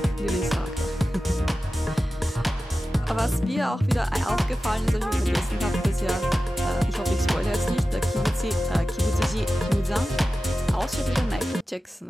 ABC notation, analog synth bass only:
X:1
M:4/4
L:1/16
Q:"Swing 16ths" 1/4=124
K:Ebdor
V:1 name="Analog synth bass" clef=bass
E,,,2 z E,,,2 z E,,,2 z2 B,,,2 z E,,,2 z | E,,,2 z E,,,2 z E,,,2 z2 B,,,2 z4 | F,,,2 z F,,,2 z F,,,2 z2 C,,2 z F,,,2 z | F,,,2 z F,,,2 z F,,,2 z2 C,,2 z F,,,2 z |
F,,,2 z F,,,2 z F,,,2 z2 C,,2 z F,,,2 z | F,,,2 z F,,,2 z F,,,2 z2 F,,,2 z E,,, z2 |]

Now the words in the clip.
Lieblingscharakter? Was mir auch wieder aufgefallen ist, habe ich wieder vergessen gehabt, dass ja, äh, ich hoffe, ich spoilere jetzt nicht, der Kibutsuji, äh, Kibutsuji Muzang ausschaut wie der Michael Jackson.